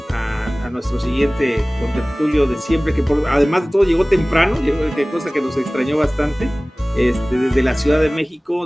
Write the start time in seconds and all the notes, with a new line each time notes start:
Already playing: E3 B3 G#4 C#5
0.10 G#1 B4, kick, cross-stick, closed hi-hat
0.28 E2 B2, closed hi-hat
0.46 G#1 G#3 B3 E4 G#4, open hi-hat
0.65 E2 B2, muted clean electric guitar stroke
0.83 A1 C#3 E3 A4 C#5, closed hi-hat
1.03 A2 E3, cross-stick, closed hi-hat
1.19 A1 A3 C#4 E4 A4, closed hi-hat
1.39 A2 E3 E5
1.57 B1, kick, cross-stick, closed hi-hat
1.77 A2 E3, closed hi-hat
1.94 A3 C#4 E4 A4 D5, closed hi-hat
2.13 A3 C#4 E4 A4, closed hi-hat
2.31 A1 C#5, closed hi-hat
2.50 A2 E3, muted clean electric guitar stroke
2.68 A1 A3 C#4 E4 A4, closed hi-hat
2.87 C#2 A2 E3, closed hi-hat
3.07 G#1 B4, kick, cross-stick, closed hi-hat
3.25 A2 E3, muted clean electric guitar stroke, closed hi-hat
3.43 A3 C#4 E4 A4, closed hi-hat
3.61 A2 E3
3.80 E1 E3 B3 G#4 B4, closed hi-hat
3.98 E2 B2, closed hi-hat
4.16 G#1 G#3 B3 E4 G#4, closed hi-hat
4.36 E2 B2 E5
4.54 kick, cross-stick, closed hi-hat
4.74 E2 B2, closed hi-hat
4.91 G#3 B3 E4 G#4 D5, closed hi-hat
5.11 G#3 B3 E4 G#4, closed hi-hat
5.28 closed hi-hat
5.33 C#5
5.48 E2 B2
5.65 G#3 B3 E4 G#4, closed hi-hat
5.85 E2 B2, closed hi-hat
6.04 G#1 B4, kick, cross-stick, closed hi-hat
6.22 E2 B2, closed hi-hat
6.40 G#1 G#3 B3 E4 G#4, closed hi-hat
6.59 E2 B2, muted clean electric guitar stroke
6.77 A1 E3 C#4 A4 C#5, closed hi-hat
6.96 A2 E3, closed hi-hat
7.14 A1 A3 C#4 E4 A4, closed hi-hat
7.34 A2 E3 F#5
7.51 B1 E5, kick, cross-stick, closed hi-hat
7.70 A2 E3, closed hi-hat
7.88 A3 C#4 E4 A4 E5, closed hi-hat
8.07 A3 C#4 E4 A4, closed hi-hat